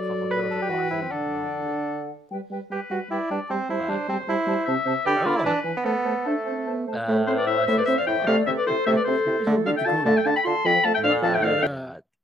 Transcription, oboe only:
0.00 0.32 D5 medium
0.31 1.13 B4 medium
1.11 2.12 A4 soft
2.71 3.08 B4 medium
3.11 3.52 D5 medium
3.51 4.65 C5 medium
4.66 5.07 E5 medium
5.06 5.43 D5 medium
5.44 5.86 B4 medium
5.84 6.87 A4 medium
7.27 7.32 C5 medium
7.37 7.46 D5 medium
7.47 7.66 E5 medium
7.67 7.77 E5 medium
7.78 7.82 D5 medium
7.85 7.96 E5 medium
7.98 8.02 F5 medium
8.07 8.26 G5 medium
8.27 8.36 F5 loud
8.46 8.51 E5 medium
8.58 8.66 D5 medium
8.67 8.86 C5 loud
8.86 8.91 E5 loud
8.96 9.01 D5 medium
9.04 9.44 C5 medium
9.66 9.70 F5 medium
9.77 9.87 G5 medium
9.85 10.05 A5 loud
10.06 10.18 A5 medium
10.17 10.27 G5 medium
10.26 10.35 A5 medium
10.36 10.40 B5 medium
10.45 10.67 C6 loud
10.65 10.86 B5 loud
10.84 10.94 A5 medium
10.94 10.98 G5 loud
11.04 11.12 F5 loud
11.23 11.36 A5 loud
11.34 11.44 G5 medium
11.43 11.64 F5 loud
11.62 11.67 G5 medium

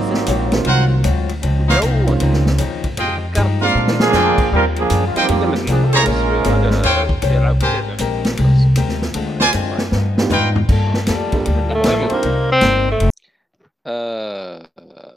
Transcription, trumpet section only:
0.66 0.83 F4 medium
0.66 0.83 A#4 medium
0.66 0.83 C5 medium
0.66 0.83 F#5 medium
1.68 1.77 D#4 medium
1.68 1.77 C5 medium
1.68 1.78 C#5 medium
1.68 1.77 F5 loud
2.98 3.15 F4 medium
2.98 3.15 G#4 medium
2.98 3.15 D#5 medium
2.98 3.15 G5 medium
3.61 4.11 F4 loud
3.61 4.11 A#4 medium
3.61 4.11 D5 medium
3.61 4.10 F5 loud
4.13 4.52 F4 medium
4.13 4.52 A#4 medium
4.13 4.52 D5 medium
4.13 4.52 G5 loud
5.16 5.25 F4 medium
5.16 5.25 C5 medium
5.16 5.25 D#5 medium
5.16 5.25 G5 loud
5.93 6.02 G#4 loud
5.93 6.02 C5 loud
5.93 6.02 C#5 medium
5.93 6.02 A#5 loud
6.84 7.01 F4 medium
6.84 7.01 C5 medium
6.84 7.01 C#5 medium
6.84 7.01 G5 loud
7.61 7.78 G4 medium
7.61 7.78 A#4 medium
7.61 7.78 C5 medium
7.61 7.78 G#5 medium
9.40 9.49 F4 loud
9.40 9.49 C5 medium
9.40 9.49 D5 medium
9.40 9.49 G#5 loud
10.31 10.48 F4 medium
10.31 10.48 B4 medium
10.31 10.48 D#5 medium
10.31 10.48 G5 medium

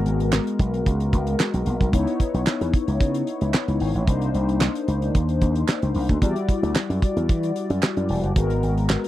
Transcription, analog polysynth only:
0.00 1.89 G#3 medium
0.00 1.89 B3 medium
0.00 1.89 F#4 medium
0.00 1.90 A#4 medium
1.92 4.03 B3 medium
1.92 4.03 D#4 medium
1.92 4.04 E4 medium
1.92 4.04 C#5 medium
4.07 6.18 A#3 medium
4.07 6.18 D4 medium
4.07 6.18 D#4 medium
4.07 6.18 C5 medium
6.21 8.32 G3 medium
6.21 8.32 E4 medium
6.21 8.32 F#4 medium
6.21 8.33 D5 medium
8.35 9.07 G#3 medium
8.35 9.07 B3 medium
8.35 9.07 F#4 medium
8.35 9.07 A#4 medium

